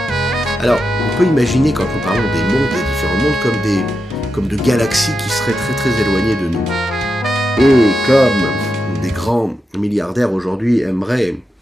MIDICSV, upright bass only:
0, 0, Header, 1, 3, 480
1, 0, Start_track
1, 0, Tempo, 346821
1, 115, Time_signature, 4, 2, 24, 8
1, 12875, End_track
2, 0, Start_track
2, 0, Title_t, "Upright bass"
2, 0, Program_c, 0, 32
2, 111, Note_on_c, 0, 29, 89
2, 1023, Note_off_c, 0, 29, 0
2, 1070, Note_on_c, 0, 32, 86
2, 1517, Note_off_c, 0, 32, 0
2, 1554, Note_on_c, 0, 35, 71
2, 1998, Note_off_c, 0, 35, 0
2, 2030, Note_on_c, 0, 29, 88
2, 2752, Note_off_c, 0, 29, 0
2, 2976, Note_on_c, 0, 32, 89
2, 3705, Note_off_c, 0, 32, 0
2, 3923, Note_on_c, 0, 37, 84
2, 4658, Note_off_c, 0, 37, 0
2, 4891, Note_on_c, 0, 32, 88
2, 5811, Note_off_c, 0, 32, 0
2, 5841, Note_on_c, 0, 37, 80
2, 6449, Note_off_c, 0, 37, 0
2, 6492, Note_on_c, 0, 41, 61
2, 6635, Note_off_c, 0, 41, 0
2, 6643, Note_on_c, 0, 44, 62
2, 6791, Note_off_c, 0, 44, 0
2, 6799, Note_on_c, 0, 32, 83
2, 7726, Note_off_c, 0, 32, 0
2, 7772, Note_on_c, 0, 37, 88
2, 8693, Note_off_c, 0, 37, 0
2, 8745, Note_on_c, 0, 41, 92
2, 9660, Note_off_c, 0, 41, 0
2, 9705, Note_on_c, 0, 44, 85
2, 10431, Note_off_c, 0, 44, 0
2, 10485, Note_on_c, 0, 39, 62
2, 10657, Note_off_c, 0, 39, 0
2, 10665, Note_on_c, 0, 41, 84
2, 11581, Note_off_c, 0, 41, 0
2, 11616, Note_on_c, 0, 44, 79
2, 12537, Note_off_c, 0, 44, 0
2, 12587, Note_on_c, 0, 41, 88
2, 12875, Note_off_c, 0, 41, 0
2, 12875, End_track
3, 0, Start_track
3, 0, Title_t, "Muted upright bass strokes"
3, 2807, Note_on_c, 9, 29, 34
3, 2945, Note_off_c, 9, 29, 0
3, 3752, Note_on_c, 9, 29, 38
3, 3891, Note_off_c, 9, 29, 0
3, 4700, Note_on_c, 9, 29, 34
3, 4838, Note_off_c, 9, 29, 0
3, 12875, End_track
0, 0, End_of_file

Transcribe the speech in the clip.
Alors, on peut imaginer quand nous parlons des mondes, des différents mondes, comme des, comme de galaxies qui seraient très très éloignées de nous. Et comme des grands milliardaires aujourd'hui aimeraient